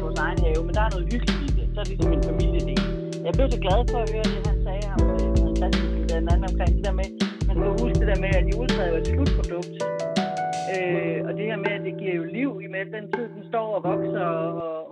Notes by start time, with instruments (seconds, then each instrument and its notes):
Already playing: 808-style bass E1, tine electric piano E3 E4 F#4 G4 C#5 D5, kora E4
0.16 kora D4, closed hi-hat
0.37 808-style bass E1, kick, closed hi-hat
0.55 closed hi-hat
0.74 808-style bass G1, kick, closed hi-hat
0.91 closed hi-hat
1.11 closed hi-hat
1.27 snare, closed hi-hat
1.48 808-style bass E1, kick, closed hi-hat
1.85 closed hi-hat
1.99 808-style bass E1, tine electric piano E3 E4 F#4, kick, closed hi-hat
2.04 tine electric piano G4 D5
2.23 closed hi-hat
2.39 808-style bass E1, kick, closed hi-hat
2.60 closed hi-hat
2.76 snare, closed hi-hat
3.13 closed hi-hat
3.34 808-style bass E1, kick, closed hi-hat
3.52 closed hi-hat
3.70 808-style bass E1, kick, closed hi-hat
3.88 kora A4, closed hi-hat
4.07 closed hi-hat
4.24 snare, closed hi-hat
4.45 808-style bass E1, kick, closed hi-hat
4.82 closed hi-hat
4.96 808-style bass A1, tine electric piano A3 E4 G4, kora E4, kick, closed hi-hat
5.01 tine electric piano B4 C5
5.09 tine electric piano C#5
5.19 closed hi-hat
5.35 808-style bass A1, kick, closed hi-hat
5.56 closed hi-hat
5.73 snare, closed hi-hat
6.09 closed hi-hat
6.30 808-style bass A1, kick, closed hi-hat
6.48 closed hi-hat
6.67 808-style bass A1, kick, closed hi-hat
6.84 closed hi-hat
7.03 closed hi-hat
7.20 snare, closed hi-hat
7.41 808-style bass E1, kick, closed hi-hat
7.55 tine electric piano E3 E4 F#4
7.60 tine electric piano G4 D5
7.78 808-style bass G1, closed hi-hat
7.95 808-style bass E1, kick, closed hi-hat
8.15 closed hi-hat
8.31 808-style bass E1, kick, closed hi-hat
8.52 closed hi-hat
8.69 kora A4, snare, closed hi-hat
9.05 808-style bass E2, closed hi-hat
9.26 808-style bass E1, kick, snare, closed hi-hat
9.44 closed hi-hat
9.63 closed hi-hat
9.80 kora B4, tine electric piano D5, closed hi-hat
10.00 tine electric piano E5, closed hi-hat
10.16 tine electric piano F#5, snare, closed hi-hat
10.37 tine electric piano F#5, closed hi-hat
10.53 open hi-hat
10.74 closed hi-hat
10.89 tine electric piano E3 E4 F#4
10.94 tine electric piano G4 D5
11.66 cross-stick
13.13 cross-stick
13.84 tine electric piano E3 E4 F#4
13.89 tine electric piano G4 D5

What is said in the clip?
i vores egen have, men der er noget hyggeligt i det. Så er det ligesom en familiedel. Jeg blev så glad for at høre det, han sagde, ham, øh, han Christensen, den anden omkring det der med, man skal huske det der med, at juletræet er et slutprodukt. Øh, og det her med, at det giver jo liv i med den tid, den står og vokser og,